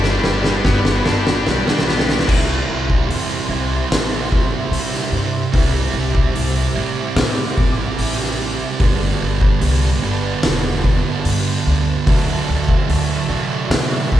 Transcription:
0.00 0.19 G1 loud
0.00 1.06 G2 medium
0.00 0.23 G3 medium
0.00 0.64 B3 medium
0.00 1.04 D4 medium
0.00 2.24 G4 medium
0.00 0.09 G4 medium
0.00 2.24 B4 medium
0.00 2.24 D5 medium
0.00 2.24 B5 medium
0.00 snare loud
0.06 0.14 D4 medium
0.06 0.17 G4 medium
0.10 0.18 D4 medium
0.15 0.21 D4 medium
0.15 0.24 G4 medium
0.22 0.60 G1 loud
0.22 1.46 G3 medium
0.22 0.29 D4 medium
0.22 0.32 G4 medium
0.22 snare loud
0.29 0.37 D4 medium
0.34 0.43 D4 medium
0.34 0.40 G4 medium
0.41 0.51 D4 medium
0.41 0.47 G4 medium
0.41 snare loud
0.48 0.55 G4 medium
0.52 0.59 D4 medium
0.57 0.67 D4 medium
0.57 0.64 G4 medium
0.65 1.01 G1 loud
0.65 1.86 B3 medium
0.65 0.75 D4 medium
0.65 0.70 G4 medium
0.65 kick loud
0.65 snare loud
0.71 0.79 G4 medium
0.75 0.83 D4 medium
0.79 0.89 D4 medium
0.79 0.86 G4 medium
0.85 0.94 G4 medium
0.85 snare loud
0.90 0.97 D4 medium
0.95 1.05 D4 medium
0.95 1.02 G4 medium
1.02 1.42 G1 medium
1.02 1.12 D4 medium
1.02 2.28 D4 medium
1.02 1.10 G4 medium
1.02 snare loud
1.10 1.20 D4 medium
1.10 1.18 G4 medium
1.19 1.28 D4 medium
1.19 1.26 G4 medium
1.27 1.36 D4 medium
1.27 1.34 G4 medium
1.27 snare loud
1.35 1.43 D4 medium
1.35 1.42 G4 medium
1.42 2.18 B1 medium
1.42 1.51 D4 medium
1.42 1.48 G4 medium
1.47 2.28 G3 medium
1.47 1.56 G4 medium
1.47 snare loud
1.51 1.58 D4 medium
1.57 1.66 D4 medium
1.57 1.65 G4 medium
1.66 1.74 D4 medium
1.66 1.73 G4 medium
1.66 snare loud
1.73 1.81 D4 medium
1.73 1.81 G4 medium
1.79 1.89 D4 medium
1.79 1.89 G4 medium
1.79 snare loud
1.87 2.28 B3 medium
1.87 1.96 D4 medium
1.87 1.96 G4 medium
1.87 snare loud
1.96 2.04 D4 medium
1.96 2.03 G4 medium
1.96 snare loud
2.04 2.12 D4 medium
2.04 2.11 G4 medium
2.09 2.20 D4 medium
2.09 2.19 G4 medium
2.09 snare loud
2.19 2.28 D4 medium
2.19 2.27 G4 medium
2.19 snare loud
2.25 2.57 C2 medium
2.25 3.52 C3 loud
2.25 3.52 G3 loud
2.25 12.02 G4 medium
2.25 8.76 C5 medium
2.25 8.75 E5 medium
2.25 5.50 C6 medium
2.25 kick loud
2.25 crash loud
2.29 3.51 C4 loud
2.29 3.50 E4 loud
2.69 2.98 C2 medium
2.90 kick medium
3.08 3.38 E2 loud
3.08 open hi-hat medium
3.49 3.79 C2 loud
3.49 5.52 C3 medium
3.49 5.53 G3 medium
3.49 5.52 C4 medium
3.49 5.52 E4 medium
3.91 4.49 A1 medium
3.91 snare loud
3.91 open hi-hat medium
4.32 kick medium
4.71 5.01 C3 loud
4.71 open hi-hat medium
4.94 snare soft
5.12 5.42 G2 loud
5.52 5.83 C2 loud
5.52 6.73 C3 loud
5.52 6.76 G3 medium
5.52 6.74 C4 loud
5.52 6.74 E4 loud
5.52 8.76 D6 medium
5.52 kick loud
5.52 open hi-hat medium
5.93 6.23 C2 medium
6.15 kick medium
6.34 6.64 C2 loud
6.34 open hi-hat medium
6.75 7.05 A2 medium
6.75 8.78 C3 medium
6.75 8.78 G3 medium
6.75 8.78 C4 medium
6.75 8.77 E4 medium
7.16 7.46 A2 loud
7.16 snare loud
7.16 open hi-hat medium
7.57 7.87 A1 medium
7.57 kick loud
7.99 8.57 A1 medium
7.99 open hi-hat medium
8.19 snare soft
8.78 9.09 G1 loud
8.78 10.00 G2 loud
8.78 10.00 D3 loud
8.78 10.01 G3 loud
8.78 10.01 B3 loud
8.78 12.03 B4 medium
8.78 12.03 D5 medium
8.78 14.19 A5 loud
8.78 kick loud
8.78 open hi-hat medium
8.82 10.02 D4 loud
9.21 9.50 G1 loud
9.41 kick loud
9.61 9.91 C2 loud
9.61 open hi-hat medium
10.02 10.32 G1 loud
10.02 12.05 G2 medium
10.02 12.05 D3 medium
10.02 12.05 G3 medium
10.02 12.05 B3 medium
10.02 12.04 D4 medium
10.43 11.02 E1 loud
10.43 snare loud
10.43 open hi-hat medium
10.84 kick medium
11.25 11.55 G2 loud
11.25 open hi-hat medium
11.67 11.96 D2 loud
12.06 12.36 D2 loud
12.06 13.27 D3 loud
12.06 13.27 F#3 loud
12.06 13.28 A3 medium
12.06 13.28 D4 loud
12.06 14.19 F#4 medium
12.06 14.19 D5 medium
12.06 14.19 E5 medium
12.06 kick loud
12.06 open hi-hat medium
12.49 12.78 D2 loud
12.69 kick loud
12.89 13.18 D2 loud
12.89 open hi-hat medium
13.29 13.59 C3 loud
13.29 14.19 D3 medium
13.29 14.19 F#3 medium
13.29 14.19 A3 medium
13.29 14.19 D4 medium
13.70 14.00 C3 loud
13.70 snare loud
13.70 open hi-hat medium
14.12 14.19 C2 loud
14.12 kick medium

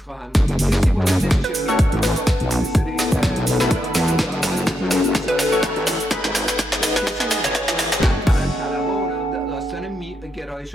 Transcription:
0.35 0.57 F#1 medium
0.35 3.04 C#4 medium
0.35 2.25 F#4 medium
0.35 2.25 A4 medium
0.35 2.25 C#5 medium
0.35 kick loud
0.35 snare soft
0.35 closed hi-hat medium
0.35 cabasa soft
0.48 closed hi-hat soft
0.59 0.94 F#1 medium
0.59 open hi-hat loud
0.59 cabasa medium
0.72 2.95 A4 medium
0.72 snare soft
0.72 cabasa soft
0.83 kick loud
0.83 closed hi-hat medium
0.83 cabasa soft
0.91 6.88 F#5 medium
0.96 1.18 F#2 medium
1.06 snare soft
1.06 open hi-hat medium
1.06 cabasa medium
1.20 1.42 F#1 medium
1.20 6.11 A5 medium
1.20 closed hi-hat soft
1.20 cabasa soft
1.30 kick loud
1.30 snare medium
1.30 closed hi-hat medium
1.30 cabasa soft
1.44 1.58 B4 medium
1.44 closed hi-hat medium
1.54 open hi-hat loud
1.54 cabasa medium
1.68 1.80 A3 medium
1.68 1.80 F#4 medium
1.68 1.80 C#5 loud
1.68 cabasa soft
1.79 kick loud
1.79 closed hi-hat medium
1.79 cabasa soft
1.92 2.14 A1 loud
1.92 closed hi-hat soft
2.03 2.32 B4 medium
2.03 snare medium
2.03 open hi-hat loud
2.03 cabasa medium
2.16 closed hi-hat soft
2.16 cabasa soft
2.27 4.17 B3 medium
2.27 4.96 E4 medium
2.27 4.17 A4 medium
2.27 4.17 E5 medium
2.27 kick loud
2.27 snare medium
2.27 closed hi-hat medium
2.27 cabasa soft
2.40 2.62 B1 loud
2.40 closed hi-hat soft
2.51 open hi-hat loud
2.51 cabasa medium
2.60 4.96 B4 medium
2.64 cabasa soft
2.75 kick loud
2.75 closed hi-hat medium
2.75 cabasa soft
2.98 snare medium
2.98 open hi-hat loud
2.98 cabasa medium
3.12 3.34 B1 medium
3.12 kick medium
3.12 closed hi-hat soft
3.12 cabasa medium
3.23 kick loud
3.23 snare medium
3.23 closed hi-hat medium
3.23 cabasa soft
3.36 3.69 B1 medium
3.36 closed hi-hat soft
3.47 open hi-hat loud
3.47 cabasa medium
3.60 3.72 A3 medium
3.60 3.72 E4 medium
3.60 3.72 B4 loud
3.60 snare medium
3.60 cabasa medium
3.71 kick loud
3.71 closed hi-hat medium
3.71 cabasa soft
3.84 closed hi-hat soft
3.94 4.17 E2 medium
3.94 snare medium
3.94 open hi-hat loud
3.94 cabasa loud
4.08 closed hi-hat soft
4.08 cabasa soft
4.19 4.41 F#1 medium
4.19 6.88 C#4 medium
4.19 6.09 C#4 medium
4.19 6.09 F#4 medium
4.19 6.09 A4 loud
4.19 kick loud
4.19 snare medium
4.19 closed hi-hat medium
4.19 cabasa soft
4.32 closed hi-hat soft
4.43 4.78 F#1 loud
4.43 snare medium
4.43 open hi-hat loud
4.43 cabasa medium
4.57 cabasa medium
4.66 6.11 A4 medium
4.66 kick loud
4.66 snare medium
4.66 closed hi-hat medium
4.66 cabasa soft
4.80 5.02 F#2 medium
4.91 snare medium
4.91 open hi-hat loud
4.91 cabasa loud
5.04 5.26 F#1 loud
5.04 closed hi-hat soft
5.04 cabasa medium
5.15 kick loud
5.15 snare medium
5.15 closed hi-hat medium
5.15 cabasa soft
5.28 5.42 B4 medium
5.28 closed hi-hat soft
5.39 snare medium
5.39 open hi-hat loud
5.39 cabasa medium
5.52 5.64 A3 medium
5.52 5.64 F#4 medium
5.52 5.64 C#5 loud
5.52 cabasa medium
5.63 kick loud
5.63 snare medium
5.63 closed hi-hat medium
5.63 cabasa soft
5.76 5.98 A1 loud
5.76 closed hi-hat soft
5.87 snare medium
5.87 open hi-hat loud
5.87 cabasa medium
6.00 closed hi-hat soft
6.00 cabasa medium
6.10 6.32 G#3 medium
6.10 8.01 G#3 medium
6.10 8.03 B3 medium
6.10 6.32 D#4 medium
6.10 8.01 D#4 medium
6.10 6.32 B4 loud
6.10 8.01 B4 loud
6.10 kick loud
6.10 snare medium
6.10 closed hi-hat medium
6.10 cabasa soft
6.24 6.46 G#1 loud
6.24 8.03 G#4 medium
6.24 8.03 D#5 medium
6.24 snare medium
6.24 closed hi-hat soft
6.35 snare medium
6.35 open hi-hat loud
6.35 cabasa medium
6.48 snare medium
6.48 closed hi-hat soft
6.48 cabasa medium
6.59 kick loud
6.59 snare medium
6.59 closed hi-hat medium
6.59 cabasa soft
6.72 snare medium
6.79 8.03 G#5 medium
6.79 snare loud
6.79 open hi-hat loud
6.79 cabasa loud
6.96 7.10 B4 loud
6.96 kick medium
6.96 snare medium
6.96 open hi-hat medium
6.96 cabasa soft
7.07 kick loud
7.07 snare loud
7.07 closed hi-hat medium
7.07 cabasa soft
7.20 snare medium
7.20 closed hi-hat medium
7.31 snare loud
7.31 open hi-hat loud
7.31 cabasa medium
7.44 7.66 A1 loud
7.44 7.79 C#5 loud
7.44 snare medium
7.44 cabasa medium
7.55 kick loud
7.55 snare loud
7.55 closed hi-hat medium
7.55 cabasa soft
7.68 8.01 G#1 loud
7.68 snare medium
7.68 closed hi-hat soft
7.79 snare loud
7.79 open hi-hat loud
7.79 cabasa medium
7.92 snare loud
7.92 closed hi-hat medium
7.92 cabasa medium
8.03 8.17 F#1 medium
8.03 8.17 A3 medium
8.03 9.91 C#4 medium
8.03 8.17 F#4 medium
8.03 8.17 C#5 medium
8.03 kick loud
8.03 snare medium
8.11 9.91 A4 medium
8.18 9.91 F#5 medium
8.24 8.49 F#1 loud
8.24 8.45 A3 medium
8.24 8.45 F#4 medium
8.24 8.45 C#5 medium
8.24 9.91 A5 medium
8.24 kick loud
8.24 crash medium

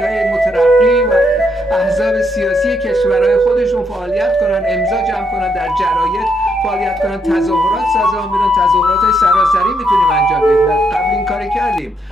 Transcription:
0.01 0.54 E5 medium
0.55 1.09 B4 medium
1.09 1.26 C#5 medium
1.24 1.38 D5 medium
1.39 1.45 E5 medium
1.67 1.85 C#5 medium
1.83 1.99 D5 medium
1.97 2.27 C#5 soft
2.29 2.90 C#5 medium
2.89 3.78 B4 soft
4.07 4.58 D5 medium
4.62 4.90 E5 medium
4.88 5.14 G5 medium
5.14 5.69 F#5 medium
5.68 6.22 B5 medium
6.20 6.49 A5 medium
6.47 6.74 G5 medium
6.73 6.99 F#5 medium
6.99 7.05 D5 medium
7.24 7.50 E4 medium
7.50 7.77 B5 medium
7.78 8.03 A5 medium
8.03 8.09 C#6 medium
8.31 8.84 B5 medium
8.82 9.35 E6 medium
9.33 9.60 D6 medium
9.60 9.66 C#6 medium
9.85 10.12 B5 medium
10.11 10.40 G5 medium
10.41 10.68 A4 medium
10.68 10.97 G#5 medium
10.95 11.31 F#5 medium
11.49 11.78 G#5 medium

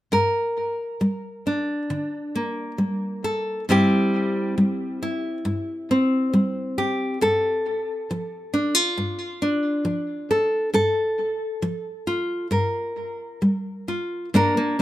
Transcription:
0.12 0.93 G2 medium
0.12 3.24 A#4 soft
1.01 1.82 G3 soft
1.47 3.69 D4 soft
1.90 2.71 D3 soft
2.35 3.69 A#3 soft
2.78 3.59 G3 soft
3.24 3.64 A4 soft
3.69 4.49 G2 medium
3.69 4.56 G3 soft
3.69 5.90 C4 soft
3.69 5.01 E4 soft
3.69 6.77 G4 medium
4.58 5.37 G3 soft
5.03 7.17 E4 soft
5.45 6.24 G2 soft
5.91 7.17 C4 soft
6.33 7.13 G3 soft
6.78 7.22 G4 soft
7.21 8.01 G2 medium
7.21 10.29 A4 medium
8.11 8.89 F3 soft
8.54 8.75 D4 soft
8.75 10.73 F4 soft
8.98 9.76 G2 soft
9.42 10.69 D4 soft
9.85 10.64 F3 soft
10.31 10.69 A4 soft
10.74 11.53 G2 medium
10.74 12.47 A4 medium
11.62 12.43 F3 soft
12.07 12.47 F4 soft
12.51 13.33 G2 medium
12.51 14.28 A#4 soft
13.42 14.25 G3 soft
13.88 14.29 F4 soft
14.34 14.82 G2 medium
14.34 14.56 A#3 soft
14.34 14.78 D4 soft
14.34 14.82 A#4 medium
14.57 14.82 A#3 medium

